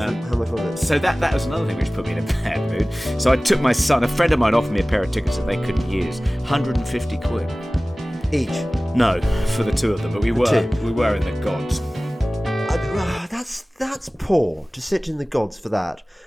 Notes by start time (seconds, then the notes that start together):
Already playing: D3 E3 G3 B3 E4 G4 D5
0.07 E3 B3 D4 G4, closed hi-hat
0.21 muted clean electric guitar stroke, closed hi-hat
0.33 E2, muted clean electric guitar stroke, kick, closed hi-hat
0.46 muted clean electric guitar stroke, closed hi-hat
0.57 E3 B3 D4 G4 D5, closed hi-hat
0.70 muted clean electric guitar stroke, closed hi-hat
0.82 E2, muted clean electric guitar stroke, kick, snare
0.95 B3 D4 G4, closed hi-hat
1.07 G#1 B3 D4 G4, open hi-hat
1.19 muted clean electric guitar stroke, closed hi-hat
1.30 A1 C#3 A3 C#4 E4 G4 C#5, kick, closed hi-hat
1.44 muted clean electric guitar stroke, closed hi-hat
1.55 A2 A3 C#4 A4, closed hi-hat
1.69 A3 C#4 G4, closed hi-hat
1.81 A1, kick, snare
1.94 muted clean electric guitar stroke, closed hi-hat
2.05 A2 A3 C#4 G4, closed hi-hat
2.18 muted clean electric guitar stroke, snare, closed hi-hat
2.29 A1, muted clean electric guitar stroke, kick, closed hi-hat
2.43 muted clean electric guitar stroke, closed hi-hat
2.54 A2 A3 C#4 E4 G4 C#5, closed hi-hat
2.68 muted clean electric guitar stroke, closed hi-hat
2.80 A1, muted clean electric guitar stroke, kick, snare
2.93 muted clean electric guitar stroke, closed hi-hat
3.03 D2 D3 B3 F#4 D5, open hi-hat
3.17 muted clean electric guitar stroke, closed hi-hat
3.29 B3 D4 F#4, kick, closed hi-hat
3.42 muted clean electric guitar stroke, closed hi-hat
3.54 D3 B3 D4 A4, closed hi-hat
3.67 B3 D4 F#4, closed hi-hat
3.79 D2, kick, snare
3.91 muted clean electric guitar stroke, closed hi-hat
4.03 D3 B3 D4 F#4, closed hi-hat
4.17 muted clean electric guitar stroke, snare, closed hi-hat
4.29 D2, muted clean electric guitar stroke, kick, closed hi-hat
4.41 muted clean electric guitar stroke, closed hi-hat
4.53 D3 B3 D4 F#4 D5, closed hi-hat
4.67 muted clean electric guitar stroke, closed hi-hat
4.78 D2, muted clean electric guitar stroke, kick, snare
4.91 muted clean electric guitar stroke, kick, closed hi-hat
5.03 A#1, open hi-hat
5.14 muted clean electric guitar stroke, closed hi-hat
5.26 B1 B2 D3 A3 B3 D4 F#4 A4 D5, kick, closed hi-hat
5.40 muted clean electric guitar stroke, closed hi-hat
5.51 B2 A3 D4 A4, closed hi-hat
5.64 A3 D4 F#4, closed hi-hat
5.77 B1, kick, snare
5.90 muted clean electric guitar stroke, closed hi-hat
6.01 B2 A3 D4 F#4, closed hi-hat
6.14 muted clean electric guitar stroke, closed hi-hat
6.25 B1, muted clean electric guitar stroke, kick, closed hi-hat
6.38 muted clean electric guitar stroke, closed hi-hat
6.49 B2 A3 B3 D4 F#4 A4 D5, closed hi-hat
6.62 muted clean electric guitar stroke, closed hi-hat
6.74 B1 A4 F#5, muted clean electric guitar stroke, kick, snare
6.87 muted clean electric guitar stroke, closed hi-hat
6.98 D#2 F#4 D5, open hi-hat
7.12 muted clean electric guitar stroke, closed hi-hat
7.23 E2 E3 G3 B3 D4 E4 F#4 G4 D5, kick, closed hi-hat
7.30 G4
7.37 muted clean electric guitar stroke, closed hi-hat
7.48 E3 B3 D4 A4, closed hi-hat
7.61 B3 D4 G4, closed hi-hat
7.74 E2, kick, snare
7.86 muted clean electric guitar stroke, closed hi-hat
7.97 E3 B3 D4 G4, closed hi-hat
8.11 muted clean electric guitar stroke, snare, closed hi-hat
8.22 E2, muted clean electric guitar stroke, kick, closed hi-hat
8.36 muted clean electric guitar stroke, closed hi-hat
8.47 E3 B3 D4 G4 C#5, closed hi-hat
8.56 D5
8.61 muted clean electric guitar stroke, closed hi-hat
8.72 E2 G5, muted clean electric guitar stroke, kick, snare
8.86 muted clean electric guitar stroke, closed hi-hat
8.98 G#1, open hi-hat
9.11 muted clean electric guitar stroke, closed hi-hat
9.22 A1 C#3 G3 A3 C#4 E4 G4 C#5, kick, closed hi-hat
9.36 muted clean electric guitar stroke, closed hi-hat
9.48 A2 A3 C#4 A4, closed hi-hat
9.61 A3 C#4 G4, closed hi-hat
9.73 A1, kick, snare
9.85 muted clean electric guitar stroke, closed hi-hat
9.97 A2 A3 C#4 G4, closed hi-hat
10.11 muted clean electric guitar stroke, closed hi-hat
10.22 A1, muted clean electric guitar stroke, kick, closed hi-hat
10.36 muted clean electric guitar stroke, closed hi-hat
10.47 A2 A3 C#4 E4 G4 A4, closed hi-hat
10.61 muted clean electric guitar stroke, closed hi-hat
10.72 A1, muted clean electric guitar stroke, kick, snare
10.85 muted clean electric guitar stroke, closed hi-hat
10.96 D2 D3 B3 D4 F#4 B4, open hi-hat
11.10 muted clean electric guitar stroke, closed hi-hat
11.21 B3 D4 F#4, kick, closed hi-hat
11.34 muted clean electric guitar stroke, closed hi-hat
11.46 D3 B3 D4 A4, closed hi-hat
11.59 B3 D4 F#4, closed hi-hat
11.71 D2, kick, snare
11.84 muted clean electric guitar stroke, closed hi-hat
11.95 D3 B3 D4 F#4, closed hi-hat
12.09 muted clean electric guitar stroke, closed hi-hat
12.20 A1 E3 A3 C#4 E4 G4 C#5, kick, closed hi-hat
12.33 muted clean electric guitar stroke, closed hi-hat
12.45 A2 A3 C#4 E4 G4 C#5 F#5, closed hi-hat
12.58 D5, muted clean electric guitar stroke, closed hi-hat
12.70 A1 G4 E5, muted clean electric guitar stroke, kick, snare
12.83 muted clean electric guitar stroke, high tom
12.95 D#1 E4 A4 C#5, mid tom
13.08 muted clean electric guitar stroke, floor tom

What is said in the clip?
Um, how much was it? So that that was another thing which put me in a bad mood. So I took my son. A friend of mine offered me a pair of tickets that they couldn't use. Hundred and fifty quid each. No, for the two of them. But we were we were in the gods. Uh, that's that's poor to sit in the gods for that.